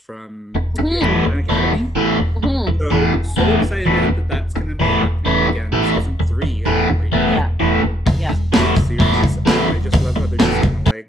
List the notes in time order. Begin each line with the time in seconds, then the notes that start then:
0.54 E1, muted overdriven electric guitar stroke
0.78 E1, muted overdriven electric guitar stroke
1.01 E1 E3 A3 B3 E4
1.25 E1, muted overdriven electric guitar stroke
1.49 E1 E3 A3 B3 E4
1.73 muted overdriven electric guitar stroke
1.96 A1 E3 A3 B3 E4
2.19 E1, muted overdriven electric guitar stroke
2.43 E1, muted overdriven electric guitar stroke
2.66 E1, muted overdriven electric guitar stroke
2.90 E1 E3 A3 B3 E4
3.14 E1, muted overdriven electric guitar stroke
3.37 E1 E3 A3 B3 E4
3.61 E1, muted overdriven electric guitar stroke
3.85 E1 E3 A3 B3 E4
4.08 E1, muted overdriven electric guitar stroke
4.31 E1, muted overdriven electric guitar stroke
4.55 E1, muted overdriven electric guitar stroke
4.78 E1 E3 A3 B3 E4
5.02 E1, muted overdriven electric guitar stroke
5.25 E1 E3 A3 B3 E4
5.49 muted overdriven electric guitar stroke
5.72 A1 E3 A3 B3 E4
5.96 E1, muted overdriven electric guitar stroke
6.19 E1, muted overdriven electric guitar stroke
6.42 E1, muted overdriven electric guitar stroke
6.66 E1 E3 A3 B3 E4
6.89 E1, muted overdriven electric guitar stroke
7.12 E1 E3 A3 B3 E4
7.37 E1, muted overdriven electric guitar stroke
7.60 E1 E3 A3 B3 E4
7.83 E1, muted overdriven electric guitar stroke
8.06 E1, muted overdriven electric guitar stroke, kick, open hi-hat, low conga
8.29 E1, muted overdriven electric guitar stroke, high conga
8.53 E1 E3 A3 B3 E4, snare, open hi-hat
8.76 E1, muted overdriven electric guitar stroke, kick, low conga
8.99 E1 E3 A3 B3 E4, kick, open hi-hat
9.12 snare
9.23 muted overdriven electric guitar stroke, kick, high conga
9.45 A1 E3 A3 B3 E4, snare, open hi-hat
9.57 high conga
9.69 E1, muted overdriven electric guitar stroke, low conga
9.81 high conga
9.92 E1, muted overdriven electric guitar stroke, kick, open hi-hat, low conga
10.16 E1, muted overdriven electric guitar stroke, high conga
10.39 E1 E3 A3 B3 E4, snare, open hi-hat
10.62 E1, muted overdriven electric guitar stroke, kick, low conga
10.86 E1 E3 A3 B3 E4, kick, open hi-hat